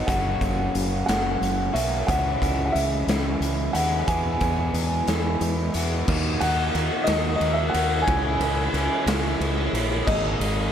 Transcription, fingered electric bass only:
0.08 0.35 F#1 medium
0.41 0.68 F#1 medium
0.75 1.02 F#1 medium
1.09 1.36 F#1 medium
1.41 1.69 F#1 medium
1.75 2.02 B1 medium
2.08 2.35 C#2 loud
2.42 2.69 C#2 medium
2.75 3.02 C#2 medium
3.07 3.35 C#2 medium
3.40 3.68 C#2 medium
3.75 4.02 D#2 medium
4.08 4.35 E2 loud
4.41 4.69 E2 medium
4.73 5.01 E2 medium
5.08 5.35 E2 medium
5.41 5.68 E2 loud
5.75 6.02 E2 medium
6.08 6.35 D#2 medium
6.41 6.69 D#2 medium
6.75 6.89 D#2 loud
7.08 7.35 D#2 medium
7.41 7.68 D#2 medium
7.74 8.02 D#2 medium
8.08 8.35 C#2 loud
8.40 8.68 C#2 medium
8.74 8.88 C#2 loud
9.06 9.34 C#2 medium
9.40 9.68 C#2 medium
9.73 10.01 A#1 loud
10.07 10.35 G#1 loud
10.40 10.68 G#1 loud

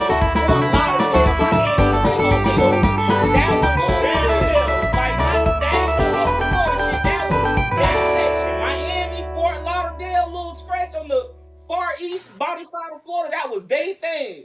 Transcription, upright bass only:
0.10 0.50 D2 medium
0.49 0.72 D3 loud
0.74 1.10 D3 medium
1.14 1.38 D2 medium
1.53 1.65 A1 medium
1.78 2.02 G1 loud
2.19 2.58 G1 medium
2.56 2.80 G2 medium
2.83 3.19 G2 loud
3.23 3.47 G1 medium
3.62 3.75 D2 loud
3.89 4.01 D2 medium
4.14 4.74 C#2 medium
4.82 5.20 A1 medium
5.20 5.43 D2 medium
5.46 6.00 D2 medium
5.98 6.11 G1 medium
6.25 6.85 E1 medium
6.92 7.31 D2 medium
7.30 7.53 G1 medium
7.57 7.80 A1 medium
7.83 11.91 D2 medium

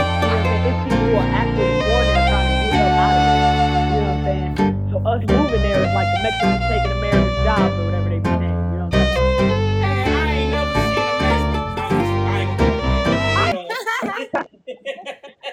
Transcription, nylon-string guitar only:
0.90 1.80 D3 medium
0.90 1.80 A#3 medium
0.90 1.80 C4 loud
0.90 1.81 F4 medium
2.71 4.57 D3 medium
2.71 4.58 A3 medium
2.71 4.58 D4 medium
2.71 4.58 F#4 medium
4.58 4.67 D3 medium
4.58 4.67 G3 medium
4.58 4.67 A#3 medium
4.58 4.68 D4 medium
4.58 4.68 A4 medium
5.28 5.37 C3 medium
5.28 5.37 D#3 medium
5.28 5.38 G3 medium
5.28 5.38 C4 medium
5.28 5.37 G4 medium
5.74 5.83 C3 medium
5.74 5.83 D#3 medium
5.74 5.84 G3 medium
5.74 5.83 C4 medium
5.74 5.83 G4 medium
6.42 6.52 B2 medium
6.42 6.52 D3 medium
6.42 6.52 G3 medium
6.42 6.53 B3 medium
6.42 6.53 F4 medium
7.12 7.21 C3 medium
7.12 7.21 E3 medium
7.12 7.21 G3 medium
7.12 7.21 C4 medium
7.12 7.21 E4 medium
7.56 7.66 C3 medium
7.56 7.66 E3 medium
7.56 7.66 G3 medium
7.56 7.66 C4 medium
7.56 7.66 E4 medium
8.24 8.33 C3 medium
8.24 8.33 F3 medium
8.24 8.34 A3 medium
8.24 8.34 C4 medium
8.24 8.34 F4 medium
8.93 9.01 C3 medium
8.93 9.01 D#3 medium
8.93 9.02 G3 medium
8.93 9.02 C4 medium
8.93 9.02 G4 medium
9.38 9.47 C3 medium
9.38 9.47 D#3 medium
9.38 9.47 G3 medium
9.38 9.47 C4 medium
9.38 9.48 G4 medium
10.05 10.14 D3 medium
10.05 10.14 A3 medium
10.05 10.15 D4 medium
10.05 10.15 F#4 medium
10.75 10.83 D3 medium
10.75 10.83 A3 medium
10.75 10.83 D4 medium
10.75 10.84 F#4 medium
11.19 11.29 D3 medium
11.19 11.29 A3 medium
11.19 11.29 D4 medium
11.19 11.29 F#4 medium
11.90 11.99 D3 medium
11.90 11.99 F3 medium
11.90 11.99 A#3 medium
11.90 11.99 D4 medium
11.90 11.99 G4 medium
12.58 12.67 C3 medium
12.58 12.67 E3 medium
12.58 12.68 A#3 medium
12.58 12.68 C4 medium
12.58 12.68 E4 medium
13.05 13.13 C3 medium
13.05 13.14 E3 medium
13.05 13.14 A#3 medium
13.05 13.14 C4 medium
13.05 13.14 E4 medium

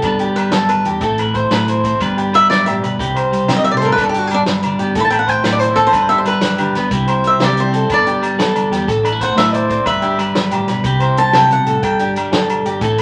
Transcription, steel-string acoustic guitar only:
0.36 0.53 B4 medium
0.52 0.69 A4 medium
0.69 0.85 B4 medium
2.35 2.49 E5 loud
2.50 2.66 D5 medium
2.66 2.76 E5 medium
3.56 3.64 D#5 medium
3.64 3.71 E5 medium
3.71 3.76 D5 medium
3.77 3.87 C5 medium
3.85 3.95 A#4 medium
3.92 4.03 B4 medium
4.04 4.09 A4 medium
4.09 4.18 G4 medium
4.18 4.27 F#4 medium
4.27 4.37 G4 medium
4.34 4.41 D4 medium
5.00 5.04 B5 medium
5.05 5.10 A5 medium
5.10 5.19 G5 medium
5.19 5.29 F#5 medium
5.29 5.54 G5 medium
5.52 5.59 D5 medium
5.59 5.68 C5 medium
5.68 5.77 E4 soft
5.76 5.85 A4 medium
5.87 5.94 C5 medium
5.94 6.03 B4 medium
6.03 6.11 C5 medium
6.09 6.18 E5 loud
6.18 6.26 C5 medium
6.27 6.89 B4 medium
7.27 7.42 E5 medium
7.44 7.58 D5 medium
7.60 7.89 C5 medium
7.94 8.23 D5 medium
9.23 9.37 F#5 medium
9.38 9.53 E5 medium
9.53 9.86 D5 medium
9.87 10.17 E5 medium
11.18 11.34 A5 loud
11.36 11.51 G5 loud
11.52 11.82 F#5 medium
11.83 12.14 G5 medium

